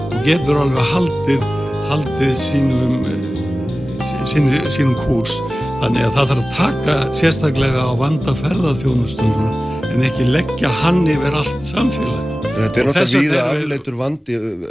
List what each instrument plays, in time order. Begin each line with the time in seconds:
Already playing: picked electric bass G#1, tine electric piano G#3 C4 D#4 G4 A#4 C5, steel-string acoustic guitar C4 D#4
0.00 steel-string acoustic guitar G3
0.10 clean electric guitar G4, tambourine
0.28 steel-string acoustic guitar G3 C4 D#4, tambourine
0.41 picked electric bass C2, steel-string acoustic guitar G#2 G3 C4 D#4, tambourine
0.61 steel-string acoustic guitar G3 C4 D#4
0.74 picked electric bass A#1, steel-string acoustic guitar G#2 G3 C4 D#4, clean electric guitar A#4, tambourine
1.07 picked electric bass G1, steel-string acoustic guitar G#2 G3 C4 D#4, tambourine
1.26 steel-string acoustic guitar G3 C4 D#4, tambourine
1.38 picked electric bass G#1, steel-string acoustic guitar G#2 G3 C4 D#4, tine electric piano G#3 C4 D#4 G4 C5, clean electric guitar G#4, tambourine
1.57 tine electric piano G#3 C4 D#4 A#4 G5, steel-string acoustic guitar C4 D#4
1.66 tine electric piano C5
1.72 picked electric bass G#1, tambourine
1.91 steel-string acoustic guitar G3 C4 D#4
2.04 picked electric bass D#2, steel-string acoustic guitar G#2 G3 C4 D#4, clean electric guitar G4, tambourine
2.36 picked electric bass F2, steel-string acoustic guitar G#2 G3 C4 D#4, tine electric piano G3 C4 D#4 G4 B4, clean electric guitar D#4, tambourine
2.44 tine electric piano C5
2.56 steel-string acoustic guitar G3 C4 D#4, tambourine
2.71 tambourine
2.89 steel-string acoustic guitar G3 C4 D#4, tambourine
3.02 picked electric bass G2, steel-string acoustic guitar G#2 G3 C4 D#4, tambourine
3.21 steel-string acoustic guitar G3 C4 D#4, tambourine
3.34 picked electric bass F2, steel-string acoustic guitar G#2 G3 C4 D#4, tambourine
3.67 picked electric bass B1, steel-string acoustic guitar G#2 G3 C4 D#4, tambourine
3.86 steel-string acoustic guitar G3 C4 D#4, tambourine
3.98 picked electric bass C2, steel-string acoustic guitar C3 G3 A3 E4, tine electric piano A3 C4 E4 G4 C5, clean electric guitar G4, tambourine
4.18 steel-string acoustic guitar G3 A3 E4, tine electric piano A3 C4 E4 G4 C5
4.32 picked electric bass C2, tambourine
4.51 steel-string acoustic guitar G3 A3 E4
4.64 picked electric bass G1, steel-string acoustic guitar C3 G3 A3 E4, clean electric guitar C5, tambourine
4.95 picked electric bass A1, steel-string acoustic guitar C3 G3 A3 E4, tine electric piano A3 C4 D#4 G4 C5, tambourine
5.03 tine electric piano E4
5.15 steel-string acoustic guitar G3 A3 E4
5.29 clean electric guitar B4, tambourine
5.48 steel-string acoustic guitar G3 A3 E4, clean electric guitar A4, tambourine
5.61 picked electric bass C2, steel-string acoustic guitar C3 G3 A3 E4, tambourine
5.80 steel-string acoustic guitar G3 A3 E4, tambourine
5.94 picked electric bass B1, steel-string acoustic guitar G3 A3 E4, clean electric guitar A4, tambourine
6.15 clean electric guitar G4
6.26 picked electric bass B1, steel-string acoustic guitar G3 A3 E4, tambourine
6.47 tambourine
6.57 picked electric bass C2, steel-string acoustic guitar C3 G3 A3 E4, tine electric piano A3 C4 E4 G4 C5, tambourine
6.62 clean electric guitar G4
6.77 steel-string acoustic guitar G3 A3 E4, tine electric piano A3 C4 E4 G4 B4
6.91 picked electric bass C2, tambourine
7.10 steel-string acoustic guitar G3 A3 E4
7.23 picked electric bass G1, steel-string acoustic guitar C3 G3 A3 E4, tambourine
7.55 picked electric bass A1, steel-string acoustic guitar C3 G3 A3 E4, tine electric piano A3 C4 E4 G4 D5, tambourine
7.74 steel-string acoustic guitar G3 A3 E4
7.88 tambourine
8.07 steel-string acoustic guitar G3 A3 E4, tambourine
8.19 picked electric bass C2, steel-string acoustic guitar C3 G3 A3 E4, tambourine
8.39 steel-string acoustic guitar G3 A3 E4
8.53 picked electric bass B1, steel-string acoustic guitar G3 A3 E4, tambourine
8.85 picked electric bass C#2, steel-string acoustic guitar C3 G3 A3 E4, tambourine
9.04 steel-string acoustic guitar G3 A3 E4
9.17 picked electric bass D2, steel-string acoustic guitar D3 A3 C4 F4, tine electric piano A3 C4 D4 F4 C5, clean electric guitar A4, tambourine
9.37 tine electric piano A3 C4 D4 F4 C5, steel-string acoustic guitar A3 C4 F4
9.51 picked electric bass D2, tambourine
9.70 steel-string acoustic guitar A3 C4 F4
9.83 picked electric bass A1, steel-string acoustic guitar D3 A3 C4 F4, clean electric guitar C5, tambourine
10.15 picked electric bass C2, steel-string acoustic guitar D3 A3 C4 F4, tine electric piano A3 C4 D4 F4 C5, tambourine
10.34 steel-string acoustic guitar A3 C4 F4, tambourine
10.48 clean electric guitar B4, tambourine
10.67 steel-string acoustic guitar A3 C4 F4, clean electric guitar A4, tambourine
10.80 picked electric bass D2, steel-string acoustic guitar D3 A3 C4 F4, tambourine
10.99 steel-string acoustic guitar A3 C4 F4
11.13 picked electric bass C2, steel-string acoustic guitar D3 A3 C4 F4, tambourine
11.45 picked electric bass C#2, steel-string acoustic guitar D3 A3 C4 F4, clean electric guitar B4, tambourine
11.64 steel-string acoustic guitar A3 C4 F4, tambourine
11.77 picked electric bass D2, steel-string acoustic guitar D3 A3 C4 F4, tine electric piano A3 C4 D4 F4 C5, clean electric guitar C5, tambourine
11.97 tine electric piano A3 C4 D4 F4 C5, steel-string acoustic guitar A3 C4 F4
12.10 picked electric bass D2, tambourine
12.29 steel-string acoustic guitar A3 C4 F4
12.42 picked electric bass A1, steel-string acoustic guitar D3 A3 C4 F4, clean electric guitar D5, tambourine
12.74 picked electric bass C2, steel-string acoustic guitar D3 A3 C4 F4, tine electric piano A3 C4 D4 F4 C5, tambourine